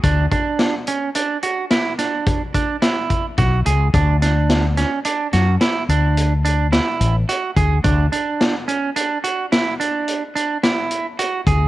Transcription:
<<
  \new Staff \with { instrumentName = "Clean electric guitar" } { \time 7/4 \key d \lydian \tempo 4 = 108 d'8 d'4 cis'8 d'8 fis'8 e'8 d'4 d'8 e'4 fis'8 gis'8 | d'8 d'4 cis'8 d'8 fis'8 e'8 d'4 d'8 e'4 fis'8 gis'8 | d'8 d'4 cis'8 d'8 fis'8 e'8 d'4 d'8 e'4 fis'8 gis'8 | }
  \new Staff \with { instrumentName = "Fretless electric bass" } { \clef bass \time 7/4 \key d \lydian d,8 r1 r4. b,,8 cis,8 | d,2 r8 fis,8 r8 d,2 a,,8 r8 d,8 | d,8 r1. d,8 | }
  \new DrumStaff \with { instrumentName = "Drums" } \drummode { \time 7/4 <hh bd>8 <hh bd>8 <hh sn>8 hh8 hh8 hh8 <hh sn>8 <hh sn>8 <hh bd>8 <hh bd>8 <hh sn>8 <hh bd>8 <hh bd sn>8 hh8 | <hh bd>8 <hh sn>8 <hh sn>8 <hh sn>8 hh8 <hh sn>8 <hh sn>8 hh8 hh8 hh8 <hh sn>8 hh8 hh8 <hh bd>8 | <hh bd>8 hh8 <hh sn>8 hh8 hh8 hh8 <hh sn>8 hh8 hh8 hh8 <hh sn>8 hh8 hh8 <hh bd>8 | }
>>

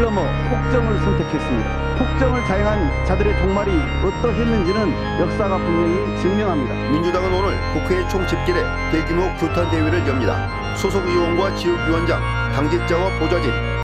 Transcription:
<<
  \new Staff \with { instrumentName = "Pipe organ" } { \time 4/4 \key aes \major \tempo 4 = 105 << { bes''8 r2. r8 | c'''8 r4. bes''8 r8 bes''8 r8 | c'''8 r2. r8 | \key f \minor r8 c'''16 r2. r16 |
r8 bes''16 r4 r16 c'''16 r4. r16 | r8 des'''16 r2. r16 | } \\ { \tuplet 3/2 { r8 ees''8 g''8 bes'8 ees''8 bes'8 bes''8 ees''8 g''8 bes'8 ees''8 bes'8 } | \tuplet 3/2 { r8 ees''8 aes''8 c''8 ees''8 c''8 r8 f''8 bes''8 r8 ees''8 g''8 } | \tuplet 3/2 { r8 ees''8 aes''8 c''8 ees''8 c''8 c'''8 ees''8 aes''8 c''8 ees''8 c''8 } | aes''16 f''16 r16 f''16 c'''16 f''16 c''16 aes''16 f''16 aes''16 c'''16 f''16 c'''16 f''16 c''16 aes''16 |
g''16 e''16 r16 e''16 bes''16 e''16 bes'16 g''16 r16 f''16 c'''16 f''16 c'''16 f''16 c''16 c'''16 | bes''16 f''16 r16 f''16 des'''16 f''16 des''16 bes''16 f''16 bes''16 des'''16 f''16 des'''16 f''16 des''16 bes''16 | } >> }
  \new Staff \with { instrumentName = "Pipe organ" } { \clef bass \time 4/4 \key aes \major << { des,8 ees'16 r8. ees'16 r16 des,16 ees'16 des16 r8. ees'16 r16 | c,8 ees'16 r8. ees'16 r16 des,8 bes16 r16 ees,8 bes16 r16 | aes,8 c'16 r8. c'16 r16 ees16 r16 c'16 r8. c'16 r16 | \key f \minor f,4 c'8 r8 c8 r8 c'8 r8 |
g,4 bes8 r8 aes,4 c'8 r8 | bes,4 bes8 r8 f8 r8 bes8 r8 | } \\ { des,,2 des,,2 | c,,2 des,,4 ees,,4 | aes,,1 | f,,1 |
g,,2 aes,,2 | bes,,1 | } >> }
>>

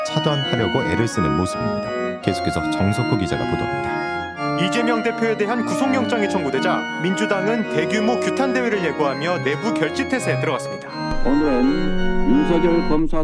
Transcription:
<<
  \new Staff \with { instrumentName = "Pipe organ" } { \time 12/8 \key ees \minor \tempo 4. = 55 << { ges''4. ees''4. f''4. aes''4. | f''4. d''16 ees''16 f''16 ges''16 aes''16 f''16 ges''4. ees''4. | bes'8 c''8 bes'8 des''8 ees''8 des''8 c''8 bes'16 aes'16 bes'8 ges'8 aes'16 bes'16 c''8 | } \\ { ees'16 des'16 ces'16 bes16 ces'16 des'16 ees'8 bes8 ces'8 des'8 ees'8 f'2 | d'8. ces'16 bes16 ces'16 d'4. bes8. ees'16 des'16 ces'16 bes16 ces'16 des'16 ees'16 des'16 ces'16 | des'2. c'4. bes4. | } >> }
  \new Staff \with { instrumentName = "Pipe organ" } { \clef bass \time 12/8 \key ees \minor <ees, ees>8 <f, f>8 <ees, ees>8 <ges, ges>8 <aes, aes>8 <ges, ges>8 <f, f>8 <ees, ees>16 <des, des>16 <ees, ees>8 <ces, ces>8 <des, des>16 <ees, ees>16 <f, f>8 | <d, d>8 <ees, ees>8 <d, d>8 <bes,, bes,>8 <aes,, aes,>8 <f, f>8 <ees, ees>8 <des, des>8 <ees, ees>8 <ges, ges>4. | <f, f>16 <ees, ees>16 <des, des>16 <c, c>16 <des, des>16 <ees, ees>16 <f, f>8 <c, c>8 <des, des>8 <ees, ees>8 <f, f>8 <ges, ges>2 | }
>>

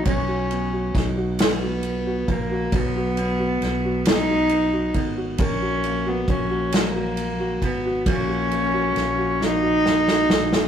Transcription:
<<
  \new Staff \with { instrumentName = "Grand piano" } { \time 6/8 \key b \major \tempo 4. = 45 cis'16 fis'16 b16 fis'16 dis'16 fis'8 fis'8 fis'8 fis'16 | fis16 fis'16 b16 fis'16 b16 fis'16 b16 fis'16 b16 fis'16 b16 fis'16 | ais'16 fis'16 ais16 fis'16 cis'16 fis'16 fis16 fis'8 fis'8 fis'16 | ais16 fis'16 ais16 fis'16 ais16 fis'16 ais16 fis'16 ais16 fis'16 ais16 fis'16 | }
  \new Staff \with { instrumentName = "Cello" } { \time 6/8 \key b \major cis'4 r8 b4 ais8 | b4. dis'4 r8 | cis'8. b16 cis'8 ais4 b8 | cis'4. dis'4. | }
  \new Staff \with { instrumentName = "Fretless electric bass" } { \clef bass \time 6/8 \key b \major b,,4 b,,4. ais,,8 | b,,4 b,,4. gis,,8 | ais,,4 ais,,4. gis,,8 | ais,,4 ais,,4. ais,,8 | }
  \new DrumStaff \with { instrumentName = "Drums" } \drummode { \time 6/8 <bd cymr>8 cymr8 <bd cymr sn>8 <cymr sn>8 cymr8 <bd cymr>8 | <bd cymr>8 cymr8 <cymr sn>8 <cymr sn>8 cymr8 <bd cymr>8 | <bd cymr>8 cymr8 <bd cymr>8 <cymr sn>8 cymr8 <bd cymr>8 | <bd cymr>8 cymr8 <cymr sn>8 sn8 sn16 sn16 sn16 sn16 | }
>>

